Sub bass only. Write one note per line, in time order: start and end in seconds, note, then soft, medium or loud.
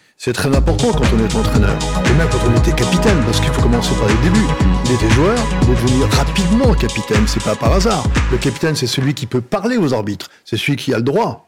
0.54 0.62 G#1 loud
0.93 1.23 G#1 medium
1.30 1.61 G#1 medium
1.69 1.99 G#1 medium
2.20 2.50 G#1 medium
2.57 2.66 G#1 medium
2.97 3.26 G#1 medium
3.33 3.64 G#1 medium
3.73 4.03 G#1 medium
4.24 4.53 G#1 medium
4.60 4.69 G#1 loud
5.00 5.30 G#1 medium
5.37 5.68 G#1 medium
5.76 6.06 G#1 medium
6.27 6.57 G#1 medium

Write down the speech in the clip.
C'est très important quand on est entraîneur, et même quand on était capitaine, parce qu'il faut commencer par les débuts. Il était joueur, il est devenu rapidement capitaine, c'est pas par hasard. Le capitaine, c'est celui qui peut parler aux arbitres, c'est celui qui a le droit